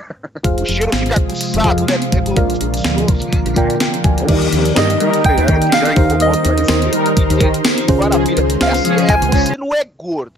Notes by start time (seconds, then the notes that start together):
0.43 F1 C3 F3 G#3 F4 G#4 C5 F5, kick, closed hi-hat
0.58 closed hi-hat
0.68 F1, closed hi-hat
0.81 closed hi-hat
0.92 G#1, snare, closed hi-hat
1.06 closed hi-hat
1.16 kick, closed hi-hat
1.30 closed hi-hat
1.41 closed hi-hat
1.54 F1, closed hi-hat
1.64 F2 F4 G#4 C5 F5, kick, closed hi-hat
1.78 closed hi-hat
1.88 snare, closed hi-hat
2.02 closed hi-hat
2.12 G#1, kick, closed hi-hat
2.26 closed hi-hat
2.36 A#1 A#2 D3 A#3 F4 A#4 D5 F5, kick, closed hi-hat
2.50 closed hi-hat
2.61 A#1, closed hi-hat
2.74 closed hi-hat
2.84 D2, snare, closed hi-hat
2.98 closed hi-hat
3.08 kick, closed hi-hat
3.22 closed hi-hat
3.33 kick, closed hi-hat
3.45 A#1, closed hi-hat
3.56 A#2 F4 A#4 D5 F5 G5, kick, closed hi-hat
3.70 closed hi-hat
3.80 G5, snare, closed hi-hat
3.94 closed hi-hat
4.04 D2 G#5, kick, closed hi-hat
4.18 closed hi-hat
4.27 D#2 D#3 G3 A#3 D#4 G4 A#4 D5, kick, closed hi-hat, crash
4.42 closed hi-hat
4.52 D#2, closed hi-hat
4.65 closed hi-hat
4.76 G2 D#4 G4 A#4 D#5 D#6, snare, closed hi-hat, tambourine
4.90 closed hi-hat
5.00 G3 D#4 A#4, closed hi-hat
5.13 closed hi-hat
5.24 G5 G6, kick, closed hi-hat
5.37 D#2, closed hi-hat
5.48 D#3, kick, closed hi-hat
5.62 closed hi-hat
5.72 F5 F6, snare, closed hi-hat, tambourine
5.85 closed hi-hat
5.96 D#2 D#3 D#4 G4 A#4 C5, kick, open hi-hat
6.10 closed hi-hat
6.20 G3 D#4 A#4 D#5 D#6, closed hi-hat
6.34 closed hi-hat
6.45 D#2, closed hi-hat
6.58 closed hi-hat
6.68 D#2 D#4 G4 A#4 C5, snare, closed hi-hat, tambourine
6.82 closed hi-hat
6.93 G3 D#4 A#4, closed hi-hat
7.06 closed hi-hat
7.17 kick, closed hi-hat
7.30 D#2, closed hi-hat
7.40 D#3, kick, closed hi-hat
7.54 closed hi-hat
7.65 snare, closed hi-hat, tambourine
7.78 closed hi-hat
7.88 C#2 C#3 G#3 C#4 F4 G#4 C5, kick, open hi-hat
8.02 closed hi-hat
8.12 F3 C#4 G#4, closed hi-hat
8.26 closed hi-hat
8.37 C#2, closed hi-hat
8.50 closed hi-hat
8.60 C#2 C#4 F4 G#4 C5 F5 F6, snare, closed hi-hat, tambourine
8.74 closed hi-hat
8.84 F3 C#4 G#4, closed hi-hat
8.98 closed hi-hat
9.09 G#5 G#6, kick, closed hi-hat
9.22 C#2, closed hi-hat
9.32 C#3, kick, closed hi-hat
9.46 closed hi-hat